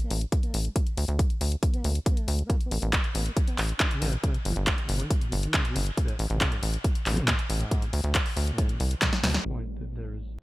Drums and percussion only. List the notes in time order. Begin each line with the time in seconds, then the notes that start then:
0.11 open hi-hat
0.21 closed hi-hat
0.32 kick, closed hi-hat
0.43 closed hi-hat
0.54 open hi-hat
0.65 closed hi-hat
0.76 kick, closed hi-hat
0.87 closed hi-hat
0.97 open hi-hat
1.08 closed hi-hat
1.19 kick, closed hi-hat
1.30 closed hi-hat
1.41 open hi-hat
1.52 closed hi-hat
1.63 kick, closed hi-hat
1.74 closed hi-hat
1.84 open hi-hat
1.95 closed hi-hat
2.06 kick, closed hi-hat
2.17 closed hi-hat
2.28 open hi-hat
2.39 closed hi-hat
2.50 kick, closed hi-hat
2.61 closed hi-hat
2.71 open hi-hat
2.82 closed hi-hat
2.93 kick, clap, closed hi-hat
3.04 closed hi-hat
3.15 open hi-hat
3.26 closed hi-hat
3.37 kick, closed hi-hat
3.47 closed hi-hat
3.58 clap, open hi-hat
3.69 closed hi-hat
3.80 kick, clap, closed hi-hat
3.91 closed hi-hat
4.02 open hi-hat
4.13 closed hi-hat
4.24 kick, closed hi-hat
4.34 closed hi-hat
4.45 open hi-hat
4.56 closed hi-hat
4.67 kick, clap, closed hi-hat
4.78 closed hi-hat
4.89 open hi-hat
5.00 closed hi-hat
5.10 kick, closed hi-hat
5.21 closed hi-hat
5.32 open hi-hat
5.43 closed hi-hat
5.54 kick, clap, closed hi-hat
5.65 closed hi-hat
5.76 open hi-hat
5.87 closed hi-hat
5.97 kick, closed hi-hat
6.08 closed hi-hat
6.19 open hi-hat
6.30 closed hi-hat
6.41 kick, clap, closed hi-hat
6.52 closed hi-hat
6.63 open hi-hat
6.74 closed hi-hat
6.84 kick, closed hi-hat
6.95 closed hi-hat
7.06 clap, open hi-hat
7.17 closed hi-hat
7.28 kick, clap, closed hi-hat
7.39 closed hi-hat
7.50 open hi-hat
7.61 closed hi-hat
7.71 kick, closed hi-hat
7.82 closed hi-hat
7.93 open hi-hat
8.04 closed hi-hat
8.15 kick, clap, closed hi-hat
8.26 open hi-hat
8.37 open hi-hat
8.47 closed hi-hat
8.58 kick, closed hi-hat
8.69 closed hi-hat
8.80 open hi-hat
8.91 closed hi-hat
9.02 kick, snare, clap, closed hi-hat
9.13 snare, closed hi-hat
9.24 snare, open hi-hat
9.34 snare, closed hi-hat
9.89 closed hi-hat
10.00 closed hi-hat
10.11 closed hi-hat
10.21 closed hi-hat
10.32 closed hi-hat